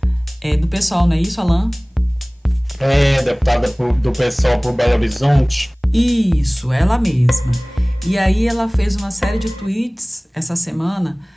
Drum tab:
HH |-o-o-o-o|-o-o-o-o|-o-o-o-o|-o-o-o-o|
SD |--------|--------|--------|------r-|
BD |o-o-o-o-|o-o-o-o-|o-o-o-o-|o-o-o-o-|

HH |-o-o-o-o|
SD |------r-|
BD |o-o-o-o-|